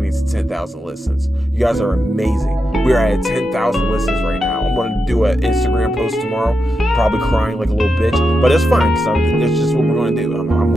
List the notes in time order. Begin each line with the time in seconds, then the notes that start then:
Already playing: C#2 C#3 B3 D#4 E4 C#5
0.57 C#2
1.06 C#2
1.71 B1 C#3 B3 D#4 E4 B4
1.91 B1
2.24 C#2 G#5 B5
2.40 G1 E5 G#5
2.57 C#5 E5
2.73 F#1 F#3 C#4 E4 A4 G#5
3.25 E1 B4
3.73 E1 F#3 C#4 E4 G#4 A4 C#5
4.08 E5
4.41 F#1 F#5
4.61 F#1
4.95 E1
5.08 B1 B2 B3 C#4 D4 A4
5.44 F#4
5.96 B1 G#4
6.13 A4
6.46 B1
6.79 A#1 A#4
7.10 C2 A#2 A#3 C4 D4 G#4
7.31 C2
7.65 A#1
7.80 E2 C5
8.11 D#2 D#3 A#3 C#4 F4 G#4 C#5
8.47 C5
8.81 A#4
9.15 D#2 G#4
9.31 D#3 A#3 C#4 F4 G#4
9.80 D#3 A#3 C#4 F4 A#4
10.49 E2 D#3 A#3 C#4 F4 A#4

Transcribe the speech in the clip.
me to 10,000 listens. You guys are amazing. We are at 10,000 listens right now. I'm going to do an Instagram post tomorrow, probably crying like a little bitch, but that's fine because that's just what we're going to do. I'm, I'm a